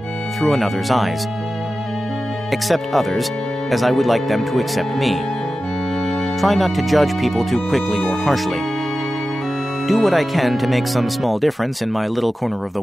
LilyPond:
<<
  \new Staff \with { instrumentName = "Violin" } { \time 3/4 \key a \lydian \tempo 4 = 65 fis''4 e''4 dis''4 | cis''4 b'4 gis''4 | fis''2 dis'''4 | cis'''4 e'''4 r4 | }
  \new Staff \with { instrumentName = "Violin" } { \time 3/4 \key a \lydian gis'2. | a'2. | a'4 fis'4 b'8 a'8 | gis'4 fis'8 e'8 gis'8 fis'8 | }
  \new Staff \with { instrumentName = "Viola" } { \time 3/4 \key a \lydian e16 gis16 a16 cis'16 a16 gis16 e16 gis16 a16 cis'16 a16 gis16 | cis16 e16 a16 cis'16 a16 e16 cis16 e16 a16 cis'16 a16 e16 | cis'4 dis'4 dis'4~ | dis'4 cis'2 | }
  \new Staff \with { instrumentName = "Cello" } { \clef bass \time 3/4 \key a \lydian a,2. | cis2. | fis,2. | cis2 b,4 | }
>>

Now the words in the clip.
through another's eyes. Accept others as I would like them to accept me. Try not to judge people too quickly or harshly. Do what I can to make some small difference in my little corner of the